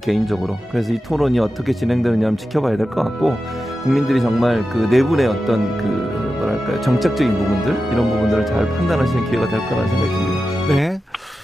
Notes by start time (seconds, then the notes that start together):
Already playing: G#5
0.16 A1 A2 F#5
0.59 F#3 E4 F#4 C5 E5
1.04 B1 B2 D#5
1.50 F#2 F#3 D#4 F#4 B4
2.19 C#3
2.39 B2 F#3 D#4 F#4 B4
2.62 A2
2.83 E1 E2 B3 E4 B4 E6
3.05 G#3 B3 E4 B4
3.25 E1 E2 E5
3.46 G#3 B3 E4 B4 F#5
3.65 E1 E2 G#5
3.86 G#3 B3 E4 B4
4.06 E1 E2
4.26 G#3 B3 E4 B4 B5
4.47 F#1 F#2 F#3 B3 D#4 F#4 B4 A5 D#6
4.68 F#3 B3 D#4 B4
4.87 F#1 F#2
5.08 F#3 B3 D#4 B4 F#5
5.27 G#1 G#2 E3 G#3 B3 E4 G#4 B4 E5 E6
5.47 E3 B3 E4 B4
5.68 G#1 G#2
5.88 E3 B3 E4 B4
6.08 C#2 E3 G#3 C#4 E4 G#4 C#5
6.29 E3 E4 G#4 C#5
6.48 C#2 C#5
6.69 E3 E4 G#4 C#5 D#5
6.88 C#2 E5
7.09 E3 E4 G#4 C#5
7.28 C#2
7.49 E3 E4 G#4 C#5 G#5
7.68 D#2 C4 C5 F#5 D#6
7.88 G#3 D#4 G#4 C5
8.08 D#2
8.28 G#3 D#4 G#4 C5 D#5
8.47 E1 E2 G#3 C#4 G#4 C#5 C#6
8.67 G#3 C#4 G#4 C#5
8.88 E1 E2
9.08 G#3 C#4 G#4 C#5
9.27 F#1 F#2 A3 C#4 F#4 A5
9.50 A3 C#4 F#4 C#5
9.69 F#1 F#2
9.88 A3 C#4 F#4 C#5 C#6
10.08 F#1 F#2 A3 C#4 D#6
10.28 A3 C#4 F#4 C#5
10.47 F#1 F#2 C#6
10.69 A3 C#4 F#4 C#5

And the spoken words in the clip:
개인적으로. 그래서 이 토론이 어떻게 진행되느냐 를 지켜봐야 될것 같고 국민들이 정말 그네 분의 어떤 그 뭐랄까요 정책적인 부분들 이런 부분들을 잘 판단하시는 기회가 될 거라는 생각이 듭니다. 네.